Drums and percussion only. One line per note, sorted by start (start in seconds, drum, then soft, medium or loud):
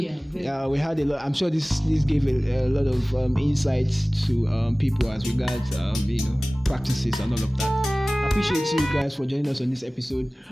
5.01 kick medium
5.01 closed hi-hat medium
5.25 closed hi-hat soft
5.48 cross-stick medium
5.48 closed hi-hat medium
5.71 closed hi-hat soft
5.95 closed hi-hat medium
6.19 closed hi-hat soft
6.42 closed hi-hat soft
6.66 kick medium
6.66 closed hi-hat medium
6.90 closed hi-hat soft
7.13 cross-stick medium
7.13 closed hi-hat medium
7.37 closed hi-hat medium
7.60 closed hi-hat medium
7.84 closed hi-hat soft
8.07 closed hi-hat soft
8.31 kick medium
8.31 closed hi-hat medium
8.55 closed hi-hat soft
8.78 cross-stick medium
8.78 closed hi-hat medium